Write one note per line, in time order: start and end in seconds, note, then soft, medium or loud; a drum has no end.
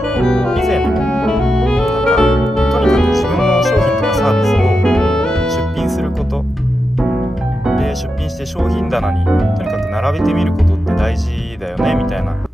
0.00 0.14 A1 medium
0.00 0.17 D4 medium
0.00 0.22 B4 medium
0.15 0.41 B1 medium
0.15 0.40 G3 soft
0.15 0.42 B3 medium
0.15 0.40 B3 soft
0.15 0.41 C#4 soft
0.15 0.41 F#4 soft
0.21 0.46 G4 medium
0.41 0.57 G3 medium
0.41 0.60 F4 medium
0.41 muted upright bass stroke soft
0.55 0.95 D2 medium
0.55 0.81 A3 medium
0.55 0.84 F#4 medium
0.82 0.97 C#3 soft
0.82 0.95 A3 medium
0.82 0.95 C#4 medium
0.82 0.95 E4 medium
0.82 0.96 F#4 medium
0.87 1.00 A3 soft
0.95 1.35 C#2 medium
0.95 1.22 F#3 medium
0.95 1.24 C#4 medium
1.22 1.37 G#3 medium
1.22 1.34 A3 medium
1.22 1.35 C#4 medium
1.22 1.35 E4 medium
1.22 1.35 A4 medium
1.27 1.41 E4 medium
1.36 1.75 B1 medium
1.36 1.63 A3 medium
1.36 1.67 F#4 medium
1.62 1.78 B3 medium
1.66 1.81 G#4 medium
1.76 2.15 A1 medium
1.76 2.03 C#4 medium
1.76 2.05 A4 medium
2.03 2.15 C#4 medium
2.03 2.17 A#4 loud
2.17 2.42 B1 medium
2.17 2.41 A3 medium
2.17 2.42 C#4 medium
2.17 2.41 C#4 medium
2.17 2.41 D4 medium
2.17 2.41 F#4 medium
2.17 2.33 A4 medium
2.44 muted upright bass stroke soft
2.56 2.96 C#2 medium
2.56 2.84 C#4 medium
2.56 2.85 A4 medium
2.82 2.95 G#3 medium
2.82 3.00 A3 medium
2.82 2.96 B3 medium
2.82 2.96 D4 medium
2.82 2.96 F#4 medium
2.82 2.99 G4 medium
2.97 3.35 E2 medium
2.97 3.22 B3 medium
2.97 3.23 G#4 medium
3.23 3.39 D4 medium
3.23 3.40 B4 medium
3.36 3.75 B2 medium
3.36 3.62 F#4 medium
3.36 3.64 D5 medium
3.62 3.78 D4 medium
3.62 3.79 C5 medium
3.76 4.14 A2 medium
3.76 4.01 E4 medium
3.76 4.02 C#5 medium
4.02 4.17 D4 medium
4.02 4.19 B4 medium
4.15 4.55 G#2 medium
4.15 4.44 C#4 medium
4.15 4.46 A4 medium
4.42 4.58 B3 medium
4.42 4.60 G#4 medium
4.55 4.94 F#2 medium
4.55 4.83 A3 medium
4.55 4.84 F#4 medium
4.83 4.95 F#3 medium
4.83 4.98 B3 medium
4.83 4.96 B3 medium
4.83 4.96 C#4 medium
4.83 4.96 E4 medium
4.83 4.99 G#4 medium
4.95 5.35 D#2 medium
4.95 5.25 C#4 medium
4.95 5.26 A4 medium
5.23 5.64 E4 medium
5.23 5.64 B4 medium
5.36 5.75 E2 medium
5.77 6.16 D2 medium
5.77 6.02 F#3 medium
5.77 6.02 B3 soft
5.77 6.02 C#4 soft
5.77 6.02 E4 medium
6.17 6.56 C#2 medium
6.57 6.96 B1 medium
6.97 7.37 A1 medium
6.97 7.22 F#3 medium
6.97 7.22 B3 medium
6.97 7.23 C#4 medium
6.97 7.23 E4 medium
7.37 7.51 B1 medium
7.37 7.66 G5 medium
7.51 7.64 A1 soft
7.64 7.77 F#1 medium
7.64 7.76 F#3 medium
7.64 7.77 B3 medium
7.64 7.77 C#4 medium
7.64 7.77 E4 medium
7.64 7.78 F#5 medium
7.78 8.17 C#2 medium
7.78 8.06 E5 medium
8.09 8.57 C#5 soft
8.17 8.57 E2 medium
8.58 8.97 D#2 medium
8.58 8.82 F#3 medium
8.58 8.82 A#3 soft
8.58 8.83 C#4 soft
8.58 8.83 F4 medium
8.99 9.38 F2 medium
8.99 9.27 G5 medium
9.26 9.37 F#3 medium
9.26 9.38 A#3 medium
9.26 9.38 C4 medium
9.26 9.38 D4 medium
9.26 9.39 F#5 medium
9.39 9.78 G#2 medium
9.39 9.66 E5 medium
9.66 10.15 D#5 medium
9.78 10.17 F#2 medium
10.18 10.57 F2 medium
10.18 10.43 F3 medium
10.18 10.43 A3 medium
10.18 10.44 C4 medium
10.18 10.44 D4 medium
10.59 10.98 E2 medium
10.86 10.98 F3 medium
10.86 10.98 A3 medium
10.86 10.99 C4 medium
10.86 10.99 F4 medium
10.98 11.37 D2 medium
11.38 11.77 A#1 medium
11.77 11.93 A1 medium
11.77 12.03 G3 medium
11.77 12.03 B3 medium
11.77 12.04 C4 medium
11.77 12.04 E4 medium
11.77 12.43 G5 medium
11.91 12.03 G1 medium
12.04 12.17 E1 soft
12.17 12.46 G1 medium